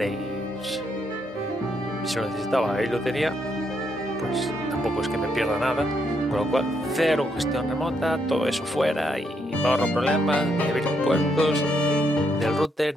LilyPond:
<<
  \new Staff \with { instrumentName = "Violin" } { \time 3/4 \key g \minor \tempo 4 = 114 ees''2. | g''2.~ | g''2 a''4~ | a''2 f''4 |
a''4 g''4 fis''4 | g''4 g''4. r8 | d''8 f''8 g''8 f''8 ees''8 d''16 c''16 | d''8 ees''16 d''16 d''4. r8 | }
  \new Staff \with { instrumentName = "Violin" } { \time 3/4 \key g \minor c''2. | d''2 ees''4~ | ees''2. | d''2. |
ees''4 cis''4 c''4 | bes'4 d''8 c''8 bes'8 d''8 | r4 bes'2 | a'4 bes'8 a'8 bes'8 g'8 | }
  \new Staff \with { instrumentName = "Cello" } { \time 3/4 \key g \minor g'4 c''8 bes'8 a'8 g'16 f'16 | g'8 a'16 g'16 g'4. r8 | ees'4 a'8 g'8 f'8 ees'16 d'16 | f'4 bes'8 a'8 g'8 f'16 d'16 |
c'4 fis'8 e'8 d'8 c'8 | c'4 bes4 r4 | d8 f8 g8 f8 ees8 d16 c16 | d8 ees16 d16 d4. r8 | }
  \new Staff \with { instrumentName = "Grand piano" } { \time 3/4 \key g \minor c,16 ees'16 g16 ees'16 c''16 ees'16 g16 ees'16 c''16 d''16 c''16 ees'16 | b,,16 d'16 g16 d'16 d''16 d'16 g16 d'16 c,16 ees'16 g16 ees'16 | c,16 ees'16 g16 ees'16 c''16 ees'16 g16 ees'16 c,16 ees'16 a16 ees'16 | d,16 d'16 a16 d'16 a'16 d'16 a16 d'16 d,16 d'16 bes16 d'16 |
c,16 ees'16 a16 ees'16 cis,16 cis'16 ais16 cis'16 d,16 c'16 a16 c'16 | g,16 bes16 g16 bes16 g'16 bes16 g16 bes16 g'16 a'16 g'16 bes16 | g,16 d'16 bes16 d'16 g'16 d'16 bes16 d'16 g'16 a'16 g'16 d'16 | fis,16 d'16 a16 d'16 a'16 d'16 a16 d'16 g,16 d'16 g16 d'16 | }
>>